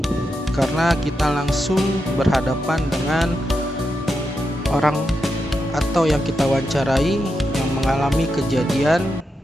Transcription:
<<
  \new Staff \with { instrumentName = "FM electric piano" } { \time 4/4 \key b \minor \tempo 4 = 104 <b d' fis' d''>8 <b d' fis' d''>8 <b d' fis' d''>8 <b d' fis' d''>8 <b d' fis' d''>8 <b d' fis' d''>8 <b d' fis' d''>8 <b d' fis' d''>8 | <b d' fis' d''>8 <b d' fis' d''>8 <b d' fis' d''>8 <b d' fis' d''>8 <b d' fis' d''>8 <b d' fis' d''>8 <b d' fis' gis'>8 <b d' fis' d''>8 | <a cis' e' cis''>8 <a cis' e' cis''>8 <a cis' e' cis''>8 <a cis' e' cis''>8 <a cis' e' cis''>8 <a cis' e' cis''>8 <a cis' e' cis''>8 <a cis' e' cis''>8 | <a cis' e' cis''>8 <a cis' e' fis'>8 <a cis' e' cis''>8 <a cis' e' cis''>8 <a cis' e' cis''>8 <a cis' e' cis''>8 <a cis' e' cis''>8 <a cis' e' cis''>8 | }
  \new Staff \with { instrumentName = "Analog polysynth" } { \time 4/4 \key b \minor r1 | r1 | r1 | r4 <e cis' a'>16 r8 <e cis' a'>16 r16 <e cis' a'>16 r16 <e cis' a'>8. r8 | }
  \new Staff \with { instrumentName = "String machine" } { \clef bass \time 4/4 \key b \minor << { fis'1 | e'1~ | e'1~ | e'1 | } \\ { <d fis b>1~ | <d fis b>1 | <cis e a>1~ | <cis e a>1 | } >> }
  \new Staff \with { instrumentName = "Fingered electric bass" } { \clef bass \time 4/4 \key b \minor b,,8 r16 b,,16 b,,8 b,,8. r16 b,,8 b,,8 b,,8 | b,,8 r16 b,,16 b,,8 b,,8. r16 b,,8 b,,8 b,,8 | a,,8 r16 a,,16 a,,8 a,,8. r16 a,,8 a,,8 a,,8 | a,,8 r16 a,,16 a,,8 a,,8. r16 a,,8 a,,8 a,,8 | }
  \new DrumStaff \with { instrumentName = "Drums" } \drummode { \time 4/4 <hh bd>8 hh16 bd16 <hh sn>16 hh16 <hh bd>8 <hh bd>8 <hh bd>8 <hh sn>8 hh8 | <hh bd>8 hh16 bd16 <hh sn>16 hh16 <hh bd>8 <hh bd>8 hh8 <hh sn>8 hh8 | <hh bd>8 hh16 bd16 <hh sn>8 <hh bd>8 <hh bd>8 <hh bd>8 <hh sn>8 hh8 | <hh bd>8 hh16 bd16 <hh sn>16 hh16 <hh bd>8 <hh bd>8 hh8 <hh sn>8 hh8 | }
>>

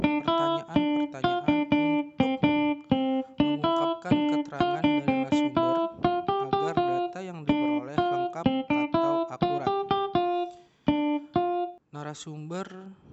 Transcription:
\new Staff \with { instrumentName = "Clean electric guitar" } { \time 7/8 \key d \minor \tempo 4 = 124 d'8 e'4 d'4 f'8 d'8 | d'4 c'8 d'4 c'4 | d'8 e'4 d'4 f'8 d'8 | c'8 d'8 e'4 f'8 g'8 g'8 |
f'4 r8 d'4 f'4 | c'8 d'8 e'4 f'8 g'8 g'8 | f'4 r8 d'4 f'4 | }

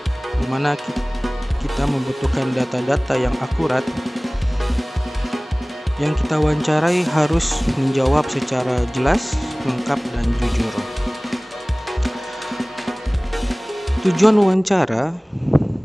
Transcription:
<<
  \new Staff \with { instrumentName = "String section" } { \time 4/4 \key ees \minor \tempo 4 = 165 <ges' ces'' ees'' bes''>2.~ <ges' ces'' ees'' bes''>16 <ges' bes' ces'' ees''>8. | <des' f' ges' bes'>2.~ <des' f' ges' bes'>8 <des' f' ges' bes'>8 | <des' ges' bes' f''>2.~ <des' ges' bes' f''>8 <des' f' ges' bes'>8 | <ges' bes' ces'' ees''>2.~ <ges' bes' ces'' ees''>8 <ges' bes' ces'' ees''>8 |
<ges' ces'' ees'' bes''>2.~ <ges' ces'' ees'' bes''>16 <ges' bes' ces'' ees''>8. | <des' f' ges' bes'>2.~ <des' f' ges' bes'>8 <des' f' ges' bes'>8 | <des' ges' bes' f''>2.~ <des' ges' bes' f''>8 <des' f' ges' bes'>8 | <ges' bes' ces'' ees''>2.~ <ges' bes' ces'' ees''>8 <ges' bes' ces'' ees''>8 |
<ges' ces'' ees'' bes''>2.~ <ges' ces'' ees'' bes''>8 <ges' bes' ces'' ees''>8 | <des' f' ges' bes'>2.~ <des' f' ges' bes'>8 <des' f' ges' bes'>8 | }
  \new Staff \with { instrumentName = "FM electric piano" } { \time 4/4 \key ees \minor r1 | r4. aes'8 r4. ges'8 | r4. r16 aes'8. r4. | r1 |
r1 | r4. aes'8 r4. ges'8 | r8 aes'16 aes'16 r8 ees'8. r4. r16 | r1 |
r1 | r4. aes'8 r4. ges'8 | }
  \new Staff \with { instrumentName = "Synth stab" } { \time 4/4 \key ees \minor r8 <ges' aes' ces'' ees''>2~ <ges' aes' ces'' ees''>8. <ges' aes' ces'' ees''>16 r8 | r8 <des' ees' ges' bes'>16 r4. r16 <des' ees' ges' bes'>16 r4 r16 | r8 <des' ees' ges' bes'>2.~ <des' ees' ges' bes'>8 | r8 <ges' aes' ces'' ees''>16 r4. r16 <ges' aes' ces'' ees''>16 r4 r16 |
r8 <ges' aes' ces'' ees''>2.~ <ges' aes' ces'' ees''>8 | r8 <des' ees' ges' bes'>16 r4. r16 <des' ees' ges' bes'>16 r4 r16 | r8 <des' ees' ges' bes'>2.~ <des' ees' ges' bes'>8 | r8 <ges' aes' ces'' ees''>16 r2. r16 |
r8 <ges' aes' ces'' ees''>2~ <ges' aes' ces'' ees''>8. <ges' aes' ces'' ees''>16 r8 | r8 <des' ees' ges' bes'>16 r4. r16 <des' ees' ges' bes'>16 r4 r16 | }
  \new Staff \with { instrumentName = "Sub bass" } { \clef bass \time 4/4 \key ees \minor r8. ces,16 r4. ees,,4. | ees,,8. ges,,16 r4 des,16 r4. r16 | r8. ges,,16 r2 r8. ees,,16 | aes,,8. ces,16 r4 ges,,16 r4. r16 |
r8. ces,16 r2. | ees,,8. ges,,16 r4 des,16 r4. r16 | r8. ges,,16 r2 r8. ees,,16 | aes,,8. ces,16 r4 ges,,16 r4. r16 |
r8. ces,16 r2 r8. aes,,16 | ees,,8. ges,,16 r4 des,16 r4. r16 | }
  \new DrumStaff \with { instrumentName = "Drums" } \drummode { \time 4/4 <bd cymr>16 cymr16 cymr8 <cymr sn>16 sn8. cymr16 sn16 <cymr sn>8 <cymr sn>16 <cymr sn>8 <cymr sn>16 | <bd cymr>16 sn16 hho16 sn16 <cymr sn>4 cymr16 sn16 cymr16 sn16 <cymr sn>8 <cymr sn>8 | <bd cymr>16 cymr16 cymr8 <cymr sn>16 sn16 <bd cymr>16 sn16 cymr16 sn16 <cymr sn>16 <cymr sn>16 <cymr sn>16 <cymr sn>16 <cymr sn>8 | <bd cymr>16 sn16 hho16 sn16 <cymr sn>8 <bd cymr>16 sn16 cymr16 sn16 <cymr sn>8 <bd cymr>16 sn16 <cymr sn>8 |
<bd cymr>16 cymr16 cymr8 <cymr sn>16 sn16 <bd cymr>16 sn16 <cymr sn>8 sn16 hho16 cymr16 <cymr sn>8 cymr16 | <hh bd cymr>16 sn16 <hh hho>16 sn16 <hh cymr sn>8 hh8 <hh cymr>16 sn16 <hh cymr>16 sn16 <hh cymr sn>16 hh16 <hh cymr sn>16 hh16 | <hh bd cymr>16 cymr16 <hh cymr>8 <hh cymr sn>16 sn16 <hh bd cymr sn>16 <hh sn>16 <hh cymr>16 sn16 <hh cymr sn>16 <cymr sn>16 <hh cymr sn>16 <cymr sn>16 <hh cymr sn>8 | <hh bd cymr>16 sn16 <hh hho>16 sn16 <hh cymr sn>8 <hh cymr sn>8 <hh cymr>16 sn16 <hh cymr>16 sn16 <hh cymr sn>16 hh16 <hh cymr>16 hh16 |
<hh bd cymr>16 cymr16 <hh cymr sn>8 <hh cymr sn>16 sn16 hh16 hh16 <hh cymr>16 sn16 <hh cymr sn>8 <hh cymr sn>16 <hh cymr sn>16 hh16 <cymr sn>16 | <hh bd cymr>16 sn16 <hh hho>16 sn16 <hh cymr sn>8 hh8 <hh cymr>16 sn16 <hh cymr>16 sn16 <hh cymr sn>16 hh16 <hh cymr sn>16 hh16 | }
>>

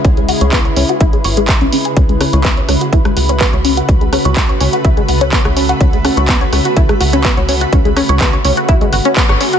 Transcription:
<<
  \new Staff \with { instrumentName = "Synth arpeggio sound" } { \time 4/4 \key a \lydian \tempo 4 = 125 cis'16 gis16 fis'16 cis''16 b16 cis''16 cis'16 fis'16 e'16 gis16 cis''16 gis16 e'16 cis'16 cis16 gis'16 | cis'16 gis16 cis'16 cis''16 b16 cis''16 cis'16 fis'16 e'16 gis16 fis'16 cis'16 b16 cis''16 cis'16 fis'16 | cis'16 gis16 cis'16 cis''16 b16 cis''16 cis'16 fis'16 e'16 gis16 fis'16 cis'16 b16 cis''16 cis'16 fis'16 | cis'16 gis16 cis'16 cis''16 b16 cis''16 cis'16 fis'16 e'16 gis16 fis'16 cis'16 b16 cis''16 cis'16 fis'16 |
cis'16 gis16 cis'16 cis''16 b16 cis''16 cis'16 fis'16 e'16 gis16 fis'16 cis'16 b16 cis''16 cis'16 fis'16 | }
  \new Staff \with { instrumentName = "Ambient pad" } { \time 4/4 \key a \lydian << { <cis b'>1~ | <cis b'>1~ | <cis b'>1~ | <cis b'>1~ |
<cis b'>1 | } \\ { <gis e'>1 | <a fis'>1~ | <a fis'>1~ | <a fis'>1~ |
<a fis'>1 | } >> }
  \new Staff \with { instrumentName = "Analog synth bass" } { \clef bass \time 4/4 \key a \lydian cis,8 r16 cis,8 r16 cis,16 r16 b,,16 r16 gis,,8 r16 b,,16 r8 | cis,8 r16 cis,8 r16 cis,16 r16 cis,16 r16 cis,8 r16 cis,8 r16 | cis,8 r16 cis,8 r16 cis,16 r16 cis,16 r16 cis,8 r16 cis,8 r16 | cis,8 r16 cis,8 r16 cis,16 r16 cis,16 r16 cis,8 r16 cis,8 r16 |
cis,8 r16 cis,8 r16 cis,16 r16 cis,16 r16 gis,,16 r8 gis,,16 r8 | }
  \new DrumStaff \with { instrumentName = "Drums" } \drummode { \time 4/4 <hh bd>16 hh16 hho16 hh16 <hc hh bd>16 hh16 hho16 hh16 <hh bd>16 hh16 hho16 hh16 <hc hh bd>16 hh16 hho16 hh16 | <hh bd>16 hh16 <hho ss>16 hh16 <hc hh bd>16 hh16 <hho ss>16 hh16 <hh bd>16 <hh ss>16 hho16 hh16 <hc hh bd>16 hh16 hho16 hh16 | <hh bd>16 hh16 <hho ss>16 hh16 <hc hh bd>16 hh16 hho16 hh16 <hh bd>16 hh16 hho16 hh16 <hc hh bd>16 <hh ss>16 hho16 hh16 | <hh bd>16 hh16 <hho ss>16 hh16 <hc hh bd>16 hh16 <hho ss>16 hh16 <hh bd>16 <hh ss>16 hho16 hh16 <hc hh bd>16 hh16 hho16 hh16 |
<hh bd>16 hh16 <hho ss>16 hh16 <hc hh bd>16 hh16 hho16 hh16 <hh bd>16 hh16 hho16 hh16 <hc hh bd>16 <hh ss>16 hho16 hh16 | }
>>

